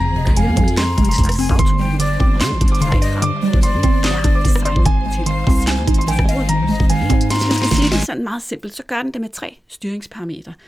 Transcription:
Already playing: F2 F3 G#3 C4 G#4 A#5
0.07 G#1
0.16 F1 C3 D#5
0.27 F1, kick
0.36 F2 F5 G#5, closed hi-hat
0.47 F2
0.56 F2 F3 G#5, kick, closed hi-hat
0.68 closed hi-hat
0.77 A#5 C6, cross-stick, snare, clap, closed hi-hat
0.98 F1 G#3, kick, closed hi-hat
1.05 closed hi-hat
1.09 C6, closed hi-hat
1.18 F1 F2, kick, closed hi-hat
1.24 closed hi-hat
1.29 cross-stick, closed hi-hat
1.32 closed hi-hat
1.34 closed hi-hat
1.39 C4 G#5, open hi-hat
1.49 F2, kick
1.59 G1 D3 G3 D4 C5 C6, kick, closed hi-hat
1.79 G3 G5
1.99 D3 D5 D6, closed hi-hat
2.20 G1 C4 D6, kick
2.41 D3 C6, snare, clap, closed hi-hat
2.51 G1
2.61 G1 D4, kick, closed hi-hat
2.68 D6, closed hi-hat
2.75 closed hi-hat
2.81 F1 D3 F5 C6, closed hi-hat
2.92 G2, kick, cross-stick
3.02 D5 D#5, closed hi-hat
3.22 D3 D6, closed hi-hat
3.42 G3 D5
3.53 G1, kick
3.63 D3 D5 C6, closed hi-hat
3.74 G2
3.83 G1 C4 C6, kick, closed hi-hat
4.04 D#6, snare, clap, closed hi-hat
4.15 G#1
4.24 G1 D4, kick, closed hi-hat
4.35 D6
4.44 G1 D3, kick, closed hi-hat
4.55 cross-stick
4.65 D5 C6, closed hi-hat
4.76 G1, kick
4.85 G#1 D#3 G#3 D#4 G#5, kick, closed hi-hat
5.06 G#3 G#5
5.26 D#3 F5 C6, closed hi-hat
5.47 C2 C4 C6, kick
5.67 G#5, snare, clap, closed hi-hat
5.78 D#2
5.87 G#1 D#4, kick, closed hi-hat
5.94 closed hi-hat
5.98 C6, closed hi-hat
6.07 A#1 D#3 G5 G#5, closed hi-hat
6.19 G#1, kick, cross-stick
6.28 D#5 F5, closed hi-hat
6.49 D#3 A#5, closed hi-hat
6.60 C2
6.69 G#1 G#3 D#5
6.80 G#1, kick
6.89 D#3 F5 G#5, closed hi-hat
7.00 G#2
7.09 G#2 C4 G#5, kick, closed hi-hat
7.21 closed hi-hat
7.30 A#5 C6, snare, closed hi-hat
7.41 snare
7.51 D#4, snare, closed hi-hat
7.58 C6, snare, closed hi-hat
7.64 closed hi-hat
7.71 G#1 D#3, kick, snare, closed hi-hat
7.77 closed hi-hat
7.82 snare, closed hi-hat
7.85 closed hi-hat
7.87 closed hi-hat
7.92 D#5 G#5, snare, open hi-hat
8.02 snare

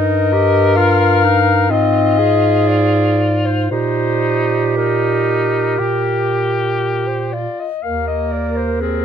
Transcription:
Already playing: G2 D#4 A#4 D#5
0.33 G4
0.76 F4 F5
1.24 D#4
1.70 G#2 C4 F4 D#5
2.18 G#4
2.67 D5
3.46 C5
3.71 A#2 D#4 G4 C5
4.76 D#4 A#4
5.79 A#2 G4
7.07 C5
7.33 F4 D5
7.60 D#5
7.83 D#2 A#3 A#4 F5
8.07 D#5
8.32 D5
8.57 C5
8.81 C4 G#4 A#4

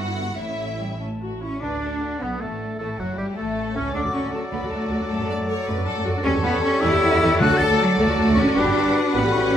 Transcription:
Already playing: G1 G2 B3 E4 F#4 F#5
0.37 A1 A2 C#4 E4 E5
0.79 G3 G5
0.99 A3 C#4 A5
1.21 F#4
1.41 C#4 E4 C#6
1.60 D2 D3 D4 B4 D6
1.81 A4
2.00 F#4
2.19 B1 B3 D4 B5
2.39 A1 A3 A4 A5
2.77 A1 A3 E4 A4 A5
2.98 F#1 F#3 F#4 F#5
3.16 G1 G3 G4 G5
3.35 A1 A3 A4 A5
3.73 C#2 C#4 C#6
3.77 C#4
3.92 D2 F#3 A3 D4 F#4 A4 D5 D6
4.04 D2 F#4
4.13 D2 C#4 D4 C#6
4.23 D2 A3
4.32 A3 F#4 A4 A5
4.51 D2 A3 B3 F#4 B5
4.61 D2 F#4
4.70 D2 A3 D4 A5
4.81 D2 A3
4.90 D2 F#4 A4
5.00 D2 D4
5.08 F#2 A3 A4 A5
5.19 F#2 F#4
5.28 F#2 D4 D5
5.38 F#2 A3
5.46 F#4 A4 C#5
5.66 F#2 A3 B4
5.76 F#2 F#4
5.86 F#2 D4 A4
5.95 F#2 A3
6.05 F#2 F#4 A4
6.15 F#2 D4
6.23 E2 G3 C#4 G4 A4 C#5 C#6
6.35 E2 G4
6.43 E2 B3 E4 B5
6.52 E2 C#4
6.62 C#4 C#6
6.81 E2 C#4 E4 G4 A4 E6
6.91 E2 G4
7.01 E2 E4 F#4
7.10 E2 C#4
7.21 E2 G4
7.30 E2 E4
7.39 D2 D3 F#3 A3 F#4 A4 D5 F#6
7.50 D2 F#4
7.57 D2 D4 A4 A6
7.69 D2 A3
7.77 F#3 F#5
7.96 D2 A3 F#4 A4 A5
8.07 D2 F#4
8.17 D2 D4
8.26 D2 A3
8.35 D2 C#4 F#4 C#6
8.45 D2 D4
8.55 G1 G3 D4 F#4 G4 B4 F#5 D6
8.65 G1 G4
8.75 G1 F#4 A4
8.84 G1 D4
8.96 B4
9.13 A1 G3 B3 C#4 F#4 A4 B4 B5
9.25 A1 G4
9.32 A1 C#4 E4 C#6
9.44 A1 C#4

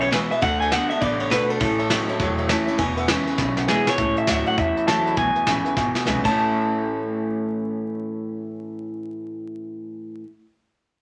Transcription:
Already playing: B1 B2 C#3
0.01 B4 C#5 E5 B5, ride
0.11 E2 B2 E3 G#3 B3 E4 B4 E5 G#5, snare, ride
0.30 B3 E4 B4 E5 G#5, muted upright bass stroke, ride
0.41 D2 D3 A3 D5 F#5 A5, kick, ride
0.60 D5 F#5 G#5 A5, ride
0.71 D3 A3 B3 D4 F#4 F#5 A5, snare, ride
0.90 D4 F#4 D5 E5 F#5 A5, muted upright bass stroke, ride
1.00 A1 C#3 D3 B3 D5 F#5 B5, kick, ride
1.20 C#5 D5 F#5 B5, ride
1.30 B2 D3 A3 B4 D5 F#5 B5, snare, ride
1.49 A4 D5 F#5 A5, muted upright bass stroke, ride
1.60 A1 A2 E3 C#5 E5 A5, kick, ride
1.78 C#5 E5 A5, ride
1.89 A2 E3 F#3 A3 C#4 E4 C#5 E5, snare, ride
2.08 C#4 E4 C#5 E5 A5, muted upright bass stroke, ride
2.19 E1 E2 A2 F#3 C#5 E5 A5, kick, ride
2.38 C#5 E5 A5, ride
2.48 A2 E3 A3 C#4 E4 C#5 E5 A5, snare, ride
2.66 C#4 E4 C#5 E5 A5, muted upright bass stroke, ride
2.78 E1 E2 B2 B4 E5 G#5, kick, ride
2.97 B4 E5 F#5, ride
3.08 E2 C#3 E3 G#3 B3 E4 B4 E5 G#5, snare, ride
3.26 B3 E4 B4 E5 G#5, muted upright bass stroke, ride
3.38 B1 E2 B2 C#3 B4 E5 B5, kick, snare
3.57 B4 E5 F#5, snare
3.67 E2 B2 E3 G#3 B3 E4 G#4 B4 E5 G#5, snare
3.87 B3 E4 B4 C#5 E5 G#5, muted upright bass stroke, snare
3.97 C#2 A2 E3 C#5 E5 A5, kick, closed hi-hat
4.16 C#5 E5 A5, closed hi-hat
4.27 D2 A2 E3 F#3 A3 C#4 E4 C#5 E5 F#5, snare, closed hi-hat
4.46 C#4 E4 C#5 E5 F#5 A5, closed hi-hat
4.57 E2 A2 E3 C#5 E5 A5, kick, closed hi-hat
4.76 C#5 E5 B5, closed hi-hat
4.87 C#2 A2 E3 F#3 A3 C#4 E4 C#5 E5 A5, snare, closed hi-hat
5.06 C#5 E5 B5, muted upright bass stroke, closed hi-hat
5.16 B1 E2 B2 B4 E5 G#5, kick, closed hi-hat
5.35 B4 E5 G#5, closed hi-hat
5.47 A1 E2 C#3 E3 G#3 B3 E4 B4 E5 G#5, snare, closed hi-hat
5.64 B3 E4 B4 E5 G#5, muted upright bass stroke, closed hi-hat
5.76 G#1 E2 B2 B4 E5 G#5, kick, snare
5.95 B4 E5 G#5, muted upright bass stroke, snare
6.05 B1 E2 C#3 E3 G#3 B3 E4 B4 E5 G#5, snare
6.23 A2 E3 A3 C#4 E4 C#5 E5 A5, kick, crash
6.27 C#4 E4

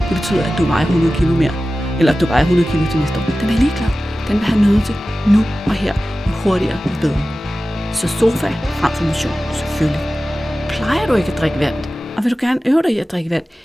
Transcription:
Already playing: D1 D2 A2 D3 A3 F4 A4 D5
0.00 F4, kick
0.29 A1 D3 A3, open hi-hat
0.58 D1 A2 F4
0.88 B1 D3 A3, snare, open hi-hat
1.18 C2 C3 E4 G4 C5, kick
1.47 C2 C3, open hi-hat
1.79 C4
2.08 C2 E4 G4, snare, open hi-hat
2.38 C5, kick
2.67 G1 E4 G4, open hi-hat
2.97 C2 C4 C5
3.27 C2 E4 G4, snare, open hi-hat
3.57 C2 E4 G4, kick, snare
3.87 D1 D2 A2 D3, kick, crash
4.17 D2 A2 D3
4.47 F#1 D2 A2 D3, snare, open hi-hat
4.77 D2 A2 D3, kick
5.06 G1 G2 D3 G3, open hi-hat
5.35 G2 D3 G3
5.65 G1 G2 D3 G3, snare, open hi-hat
5.96 G1 G2 D3 G3, kick
6.25 A1 A2 E3 A3, kick, open hi-hat
6.54 A2 E3 A3
6.84 D2 A2 E3 A3, snare, open hi-hat
7.15 A2 E3 A3, kick
7.44 A1 A2 E3 A3, open hi-hat
7.76 A2 E3 A3
8.04 A1 A2 E3 A3, snare
8.20 snare
8.34 A1 A2 E3 A3, snare
8.50 snare
8.63 D1 D2 A2 D3 A3 C4 D4, kick, ride
8.67 F4

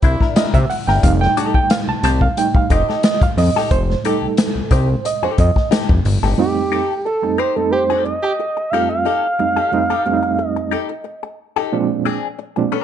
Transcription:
0.02 C2 D4 E4 C5, kick, closed hi-hat
0.21 D4 E4 A#4, kick, snare
0.36 D4 E4 A#4 D#5, snare, closed hi-hat
0.54 C3 E5, kick, closed hi-hat
0.70 F#5, muted hollow-body jazz guitar stroke, open hi-hat
0.87 G1 D4 E4 A#4 G5, snare
1.03 F1 G3 A3 D#4 F5, kick, closed hi-hat
1.21 G5, snare
1.37 D#4 G4 A4 A5, closed hi-hat
1.54 C2 G5, kick
1.70 F5, muted hollow-body jazz guitar stroke, snare, closed hi-hat
1.88 C2 A5
2.03 C2 D#4 G4 C5 A5, snare, closed hi-hat
2.21 F5, muted hollow-body jazz guitar stroke, kick
2.37 G3 A3 D#4 G5, muted hollow-body jazz guitar stroke, closed hi-hat
2.54 F1 F5, muted hollow-body jazz guitar stroke, kick
2.70 F1 D#4 G4 C5 D#5, kick, closed hi-hat
2.89 D#4 G4 A4, snare
3.03 D#5, muted hollow-body jazz guitar stroke, snare, closed hi-hat
3.21 F2 F5, muted hollow-body jazz guitar stroke, kick, closed hi-hat
3.37 F2 D#5, open hi-hat
3.56 D#4 G4 A4, snare
3.71 F1 C5, kick, closed hi-hat
3.90 snare
4.04 G3 A3 D#4 G4 A4, closed hi-hat
4.22 C2
4.37 muted hollow-body jazz guitar stroke, snare, closed hi-hat
4.55 C2
4.71 C2 D#4 G4 C5, kick, closed hi-hat
4.89 muted hollow-body jazz guitar stroke
5.05 D#5, muted hollow-body jazz guitar stroke, closed hi-hat
5.22 F2 D#4 G4 A4 C5
5.38 F2 D#5, muted hollow-body jazz guitar stroke, kick, closed hi-hat
5.56 muted hollow-body jazz guitar stroke, kick, snare
5.71 D#4 G4 A4, snare, closed hi-hat
5.89 F1, kick
6.05 G1, muted hollow-body jazz guitar stroke, open hi-hat
6.23 G1 D#4 G4 A4, snare
6.38 F2 G3 A3 C4 D#4 G4
6.72 D#4 G4 A4
7.05 A4, muted hollow-body jazz guitar stroke
7.22 F2 G3 A3 C4 D#4, muted hollow-body jazz guitar stroke
7.38 D#4 G4 C5
7.56 F2 G3 A3 C4 D#4 A4, muted hollow-body jazz guitar stroke
7.71 G4 C5, muted hollow-body jazz guitar stroke
7.90 D#4 G4 A4
8.05 D#5, muted hollow-body jazz guitar stroke
8.23 G4, muted hollow-body jazz guitar stroke
8.39 muted hollow-body jazz guitar stroke
8.57 muted hollow-body jazz guitar stroke
8.70 F2 G3 A3 C4 D#4 F4 G4 F5
8.74 A4
8.89 F5, muted hollow-body jazz guitar stroke
9.05 D#4 G4 A4
9.39 F2 G3 A3 C4 D#4, muted hollow-body jazz guitar stroke
9.56 D#4 G4 A4
9.72 F2 G3 A3 C4 D#4, muted hollow-body jazz guitar stroke
9.90 D#4 G4 A4
10.05 F2 G3 A3 C4 D4, muted hollow-body jazz guitar stroke
10.13 D#4
10.23 muted hollow-body jazz guitar stroke
10.38 muted hollow-body jazz guitar stroke
10.46 D#5
10.56 muted hollow-body jazz guitar stroke
10.71 D#4 G4 A4
10.89 muted hollow-body jazz guitar stroke
11.04 muted hollow-body jazz guitar stroke
11.23 muted hollow-body jazz guitar stroke
11.56 D#4 G4 A4
11.72 A#2 F3 G#3 C4 D4
12.05 C4 D4 G#4
12.39 muted hollow-body jazz guitar stroke
12.56 A#2 F3 G#3 C4 D4, muted hollow-body jazz guitar stroke
12.72 C4 D4 A#4

